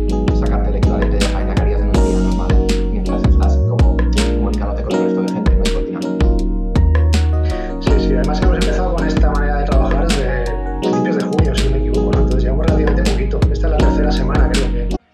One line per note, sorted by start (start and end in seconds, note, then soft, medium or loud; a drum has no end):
0.00 0.25 G#1 loud
0.00 0.08 F#3 loud
0.00 0.09 G#3 loud
0.00 0.10 B3 loud
0.00 0.11 D#4 loud
0.00 0.12 G#4 loud
0.08 0.24 F#3 medium
0.08 0.24 G#3 medium
0.08 0.25 B3 medium
0.08 0.25 D#4 medium
0.08 closed hi-hat medium
0.12 0.26 G#4 loud
0.27 0.81 G#1 loud
0.27 0.72 F#3 medium
0.27 0.73 G#3 medium
0.27 0.73 B3 medium
0.27 0.74 D#4 medium
0.27 kick loud
0.31 0.74 G#4 medium
0.46 closed hi-hat medium
0.82 1.54 G#1 loud
0.82 1.72 F#3 medium
0.82 1.73 G#3 medium
0.82 1.74 B3 medium
0.82 1.21 D#4 medium
0.82 kick medium
0.82 closed hi-hat medium
0.86 1.22 G#4 medium
1.02 cross-stick loud
1.20 1.39 D#4 medium
1.20 1.39 B4 medium
1.20 1.39 D#5 medium
1.20 snare loud
1.20 closed hi-hat medium
1.40 1.75 F#4 medium
1.40 1.75 D#5 medium
1.57 1.93 G#1 loud
1.57 1.92 G#5 medium
1.57 kick loud
1.57 closed hi-hat medium
1.77 1.96 D#4 medium
1.77 2.12 B4 medium
1.94 2.48 F#1 loud
1.94 2.39 F#3 loud
1.94 2.39 A#3 loud
1.94 2.40 C#4 loud
1.94 2.40 D#4 loud
1.94 kick loud
1.94 closed hi-hat medium
1.94 crash loud
1.98 2.41 A#4 loud
2.32 closed hi-hat medium
2.49 3.21 F#1 loud
2.49 2.94 F#3 medium
2.49 2.95 A#3 medium
2.49 2.95 C#4 medium
2.49 2.96 D#4 medium
2.49 kick loud
2.49 cross-stick medium
2.53 2.97 F#4 medium
2.69 snare loud
2.69 closed hi-hat medium
3.05 3.65 F#3 medium
3.05 3.12 A3 medium
3.05 3.66 C#4 medium
3.05 3.66 D#4 medium
3.05 closed hi-hat medium
3.09 3.69 A#3 medium
3.09 3.67 C#5 medium
3.24 3.63 C#2 loud
3.24 kick loud
3.43 closed hi-hat medium
3.61 3.79 A#2 loud
3.79 4.87 A#1 loud
3.79 4.16 F#3 medium
3.79 4.15 A#3 medium
3.79 4.17 C#4 medium
3.79 4.18 D#4 medium
3.79 kick medium
3.79 closed hi-hat medium
3.83 4.18 A#4 medium
3.99 cross-stick loud
4.16 4.76 G#3 loud
4.16 4.76 A#3 medium
4.16 4.24 C#4 medium
4.16 4.78 F4 medium
4.16 snare loud
4.16 closed hi-hat medium
4.20 4.78 A#4 loud
4.24 4.80 D4 medium
4.54 closed hi-hat medium
4.90 5.80 F#3 loud
4.90 5.80 A#3 loud
4.90 5.81 C#4 loud
4.90 5.81 D#4 loud
4.90 closed hi-hat medium
4.94 5.82 A#4 loud
5.28 closed hi-hat medium
5.46 5.82 D#1 loud
5.46 kick medium
5.46 cross-stick medium
5.65 snare loud
5.65 closed hi-hat medium
6.01 6.16 F#3 medium
6.01 6.17 A#3 medium
6.01 6.17 C#4 medium
6.01 6.18 D#4 medium
6.01 closed hi-hat medium
6.05 6.18 A#4 loud
6.19 6.74 D#1 loud
6.19 6.65 F#3 medium
6.19 6.65 A#3 medium
6.19 6.66 C#4 medium
6.19 6.66 D#4 medium
6.19 kick loud
6.24 6.67 F4 medium
6.39 closed hi-hat medium
6.75 7.52 D#2 loud
6.75 6.94 C#4 medium
6.75 6.94 A#4 medium
6.75 7.11 A#5 medium
6.75 kick medium
6.75 closed hi-hat medium
6.95 7.13 F4 medium
6.95 7.13 C#5 medium
6.95 cross-stick loud
7.13 7.32 A#4 medium
7.13 7.48 F#5 medium
7.13 snare loud
7.13 closed hi-hat medium
7.33 7.50 F#4 medium
7.33 7.50 D#5 medium
7.50 7.85 C#1 loud
7.50 7.69 F4 medium
7.50 7.68 C#5 medium
7.50 7.85 D#5 medium
7.50 closed hi-hat medium
7.70 7.87 C#4 medium
7.70 7.89 A#4 medium
7.86 8.26 F#1 loud
7.86 8.32 F#3 loud
7.86 8.32 A#3 loud
7.86 8.33 C#4 loud
7.86 8.33 D#4 loud
7.86 kick loud
7.86 closed hi-hat medium
7.90 8.34 A#4 loud
8.24 8.42 F1 loud
8.24 closed hi-hat medium
8.42 9.14 F#1 loud
8.42 8.87 F#3 medium
8.42 8.87 A#3 medium
8.42 8.88 C#4 medium
8.42 8.88 D#4 medium
8.42 kick medium
8.42 cross-stick medium
8.46 8.89 F#4 medium
8.61 snare loud
8.61 closed hi-hat medium
8.97 9.57 F#3 medium
8.97 9.58 A#3 medium
8.97 9.59 C#4 medium
8.97 9.59 D#4 medium
8.97 closed hi-hat medium
9.01 9.60 A#4 medium
9.17 9.70 F#1 loud
9.17 kick medium
9.35 closed hi-hat medium
9.71 10.79 F#1 loud
9.71 10.61 F#3 medium
9.71 10.62 A#3 medium
9.71 10.62 C#4 medium
9.71 10.63 D#4 medium
9.71 kick medium
9.71 closed hi-hat medium
9.75 10.11 C#5 loud
9.91 cross-stick loud
10.09 10.28 A#4 medium
10.09 10.27 F#5 medium
10.09 snare loud
10.09 closed hi-hat medium
10.29 10.46 G#5 medium
10.46 10.65 C#5 medium
10.46 10.64 A#5 medium
10.46 closed hi-hat medium
10.66 11.01 A#4 medium
10.66 11.01 F#5 medium
10.82 11.72 F#3 loud
10.82 11.73 G#3 loud
10.82 11.73 B3 loud
10.82 11.74 D#4 loud
10.82 closed hi-hat medium
10.86 10.91 F#4 loud
10.93 11.78 G#4 loud
11.20 closed hi-hat medium
11.33 closed hi-hat medium
11.39 12.10 G#1 loud
11.39 kick loud
11.45 closed hi-hat soft
11.57 snare loud
11.57 closed hi-hat medium
11.93 12.09 F#3 medium
11.93 12.09 G#3 medium
11.93 12.10 B3 medium
11.93 12.10 D#4 medium
11.93 closed hi-hat medium
11.97 12.11 G#4 medium
12.12 12.67 G#1 loud
12.12 12.57 F#3 medium
12.12 12.58 G#3 medium
12.12 12.58 B3 medium
12.12 12.59 D#4 medium
12.12 kick loud
12.16 12.59 G#4 medium
12.31 closed hi-hat medium
12.67 13.39 G#1 loud
12.67 13.58 F#3 medium
12.67 13.58 G#3 medium
12.67 13.59 B3 medium
12.67 13.59 D#4 medium
12.67 kick medium
12.67 closed hi-hat medium
12.72 13.60 G#4 medium
12.87 cross-stick loud
13.05 snare loud
13.05 closed hi-hat medium
13.42 13.78 G#1 loud
13.42 kick loud
13.42 closed hi-hat medium
13.78 14.33 F#1 loud
13.78 14.24 F#3 loud
13.78 14.24 A#3 loud
13.78 14.25 C#4 loud
13.78 14.25 D#4 loud
13.78 kick loud
13.78 closed hi-hat medium
13.82 14.26 A#4 loud
14.17 closed hi-hat medium
14.34 14.97 F#1 loud
14.34 14.79 F#3 medium
14.34 14.80 A#3 medium
14.34 14.80 C#4 medium
14.34 14.81 D#4 medium
14.34 kick loud
14.34 cross-stick medium
14.38 14.82 A#4 medium
14.54 snare loud
14.54 closed hi-hat medium
14.90 14.97 F#3 medium
14.90 14.97 A#3 medium
14.90 14.97 C#4 medium
14.90 14.97 D#4 medium
14.90 closed hi-hat medium
14.94 14.97 F#4 loud